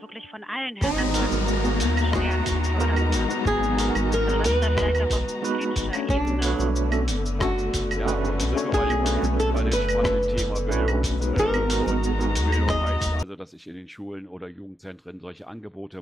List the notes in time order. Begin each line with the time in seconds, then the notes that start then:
Already playing: D4
0.81 G#1 G#3 B3 D#4 F#4 A#5, kick, downlifter, cabasa
0.98 high conga, cabasa, claves
1.13 G#3 B3 D#4 F#4 A#4, open hi-hat, cabasa
1.31 G#1, high conga, low conga, cabasa
1.48 cabasa
1.63 G#3 B3 D#4 F#4 G#4, high conga, cabasa
1.80 D#2, open hi-hat, cabasa
1.97 cabasa, claves
2.12 G#3 B3 D#4 F#4 G#4, kick, cross-stick, cabasa
2.31 cabasa
2.46 D#2, kick, open hi-hat, cabasa
2.64 cabasa
2.78 G#3 B3 D#4 F#4 A#4, cabasa
2.96 cabasa, claves
3.12 G#1, open hi-hat, cabasa
3.28 G#3 B3 D#4 F#4 B4, cabasa
3.45 G#1 G#4, kick, cabasa
3.63 high conga, cabasa
3.77 G#3 B3 D#4 F#4 A#4, open hi-hat, cabasa
3.95 G#1, high conga, low conga, cabasa, claves
4.12 A#4, cabasa
4.27 G#3 B3 D#4 F#4 G#4, high conga, cabasa
4.44 D#2 B4, open hi-hat, cabasa
4.62 cabasa
4.76 G#3 B3 D#4 F#4 G#4, kick, cross-stick, cabasa
4.95 cabasa, claves
5.10 B1, kick, open hi-hat, cabasa
5.28 cabasa
5.42 G#3 B3 D#4 F#4 B4, cabasa
5.61 cabasa
5.76 G#1, kick, open hi-hat, cabasa
5.92 A3 C#4 D4 F#4 C#5, cabasa, claves
6.08 B1 D3 A3 B3 D4, kick, cabasa
6.25 high conga, cabasa
6.41 A3 D4 F#4 B4 C#5, open hi-hat, cabasa
6.59 B1, high conga, low conga, cabasa
6.76 cabasa
6.90 A3 C#4 D4 F#4 A4, high conga, cabasa, claves
7.08 F#1, open hi-hat, cabasa
7.26 cabasa
7.39 A3 C#4 D4 F#4 A4, kick, cross-stick, cabasa
7.58 cabasa
7.73 F#1, kick, open hi-hat, cabasa
7.91 cabasa, claves
8.05 A3 C#4 D4 F#4 B4, cabasa
8.25 cabasa
8.40 B1, open hi-hat, cabasa
8.55 A3 C#4 D4 F#4 C#5, cabasa
8.72 B1 G#4, kick, cabasa
8.89 high conga, cabasa, claves
9.04 A3 C#4 D4 F#4 B4, open hi-hat, cabasa
9.22 B1, high conga, low conga, cabasa
9.40 A4, cabasa
9.54 A3 C#4 D4 F#4 A4, high conga, cabasa
9.71 F#1 B4, open hi-hat, cabasa
9.89 cabasa, claves
10.02 A3 C#4 D4 F#4 A4, kick, cross-stick, cabasa
10.23 cabasa
10.37 kick, open hi-hat, cabasa
10.55 cabasa
10.69 B1 A3 C#4 D4 F#4 B4, cabasa
10.88 cabasa, claves
11.03 kick, open hi-hat, cabasa
11.19 G#3 B3 D#4 F#4 B4, cabasa
11.35 G#1 G#3 B3 D#4 F#4 A#5, kick, cabasa
11.39 A#4
11.54 high conga, cabasa, claves
11.68 G#3 B3 D#4 F#4 A#4, open hi-hat, cabasa
11.86 G#1, high conga, low conga, cabasa
12.04 cabasa
12.18 G#3 B3 D#4 F#4 G#4, high conga, cabasa
12.30 G#4
12.35 D#2, open hi-hat, cabasa
12.52 cabasa, claves
12.66 G#3 B3 D#4 F#4 G#4 D#5, kick, cross-stick, cabasa
12.86 cabasa
13.01 D#2, kick, open hi-hat, cabasa
13.19 cabasa